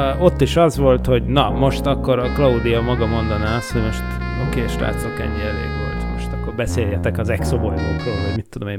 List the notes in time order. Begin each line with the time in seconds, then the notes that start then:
Already playing: D#3 A3 C#4 D#4 G#4
0.00 C#2
0.59 B1
0.74 B1
1.46 A#1 C3 A#3 C4 G#4
1.53 C#4
2.07 C2
2.22 C2 G#4
2.48 A#4
2.72 F#4
2.97 D#2 G#4
3.46 C5
3.56 B1
3.70 B1 F4
4.20 F4
4.43 A#1 D3 A#3 B3 G#4
4.82 G#4
5.04 D2
5.18 D2
5.91 A#1
6.51 F2
6.66 F2
7.39 D#2 D#3 F3 C#4 F4
7.46 F#4
7.78 A#4
7.99 F2 C#5
8.14 F2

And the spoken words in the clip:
ott is az volt, hogy na, most akkor a Claudia maga mondaná azt, hogy most oké, okay, srácok, ennyi elég volt, most akkor beszéljetek az exobolygókról, vagy mit tudom én